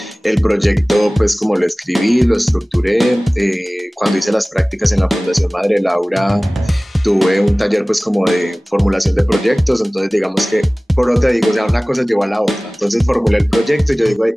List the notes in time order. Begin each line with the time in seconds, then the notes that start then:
0.11 closed hi-hat
0.24 closed hi-hat
0.37 kick, closed hi-hat
0.50 closed hi-hat
0.64 kick, closed hi-hat
0.77 kick, closed hi-hat
0.90 snare, closed hi-hat
1.03 closed hi-hat
1.16 kick, closed hi-hat
1.29 closed hi-hat
1.42 closed hi-hat
1.56 closed hi-hat
1.69 closed hi-hat
1.82 closed hi-hat
1.95 snare, closed hi-hat
2.08 closed hi-hat
2.21 kick, closed hi-hat
2.35 closed hi-hat
2.48 kick, closed hi-hat
2.61 closed hi-hat
2.74 kick, closed hi-hat
2.87 closed hi-hat
3.00 snare, closed hi-hat
3.14 closed hi-hat
3.26 kick, closed hi-hat
3.40 closed hi-hat
3.53 closed hi-hat
3.66 closed hi-hat
3.79 closed hi-hat
3.93 closed hi-hat
4.06 snare, closed hi-hat
4.19 closed hi-hat
4.32 closed hi-hat
4.45 closed hi-hat
4.58 kick, closed hi-hat
4.71 closed hi-hat
4.84 kick, closed hi-hat
4.98 kick, closed hi-hat
5.11 snare, closed hi-hat
5.24 closed hi-hat
5.37 kick, closed hi-hat
5.50 closed hi-hat
5.63 closed hi-hat
5.77 closed hi-hat
5.90 closed hi-hat
6.03 closed hi-hat
6.16 closed hi-hat, high tom
6.29 closed hi-hat, mid tom
6.43 closed hi-hat, mid tom
6.56 closed hi-hat, floor tom
6.69 kick, closed hi-hat, crash
6.82 closed hi-hat
6.95 kick, closed hi-hat
7.08 closed hi-hat
7.21 snare, closed hi-hat
7.35 closed hi-hat
7.48 kick, closed hi-hat
7.61 closed hi-hat
7.74 closed hi-hat
7.87 closed hi-hat
8.00 closed hi-hat
8.14 closed hi-hat
8.27 snare, closed hi-hat
8.40 closed hi-hat
8.53 closed hi-hat
8.66 closed hi-hat
8.79 kick, closed hi-hat
8.93 closed hi-hat
9.06 kick, closed hi-hat
9.19 kick, closed hi-hat
9.32 snare, closed hi-hat
9.45 closed hi-hat
9.58 kick, closed hi-hat
9.72 closed hi-hat
9.85 closed hi-hat
9.98 closed hi-hat
10.11 closed hi-hat
10.24 closed hi-hat
10.37 snare, closed hi-hat
10.50 closed hi-hat
10.63 kick, closed hi-hat
10.77 closed hi-hat
10.90 kick, closed hi-hat
11.03 closed hi-hat
11.16 kick, closed hi-hat
11.29 closed hi-hat
11.42 snare, closed hi-hat
11.56 closed hi-hat
11.69 kick, closed hi-hat
11.82 closed hi-hat
11.95 closed hi-hat
12.08 closed hi-hat
12.21 closed hi-hat
12.35 closed hi-hat
12.48 snare, closed hi-hat
12.61 closed hi-hat
12.74 closed hi-hat
12.87 closed hi-hat
13.00 kick, closed hi-hat
13.13 closed hi-hat
13.27 kick, closed hi-hat
13.40 kick, closed hi-hat
13.53 snare, closed hi-hat
13.66 closed hi-hat
13.79 kick, closed hi-hat
13.92 closed hi-hat
14.06 closed hi-hat, high tom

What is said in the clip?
el proyecto pues como lo escribí, lo estructuré, eh, cuando hice las prácticas en la Fundación Madre Laura tuve un taller pues como de formulación de proyectos, entonces digamos que por otro digo, o sea, una cosa llevó a la otra, entonces formulé el proyecto y yo digo,